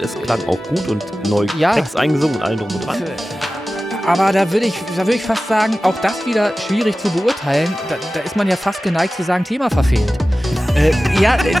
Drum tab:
HH |xxoxxxoxxxoxxxox|xxoxxxoxxxoxxxox|xxoxxxoxxxoxxxox|xxoxxxoxxxoxxxox|
CP |------------x---|------------x---|------------x---|------------x---|
T2 |----------------|-----------oo---|---o---o--o-----|-----------oo---|
BD |----------------|----------------|----------------|----------------|

HH |xxoxxxoxxxox----|xxoxxxoxxxoxxxox|
CP |----------------|------------x---|
T2 |---o---o--o-----|----------ooo---|
BD |----------------|o---o---o---o---|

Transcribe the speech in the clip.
Es klang auch gut und neu ja, Text eingesungen und allen drum und dran. Äh, aber da würde ich, da würde ich fast sagen, auch das wieder schwierig zu beurteilen. Da, da ist man ja fast geneigt zu sagen, Thema verfehlt. äh, ja,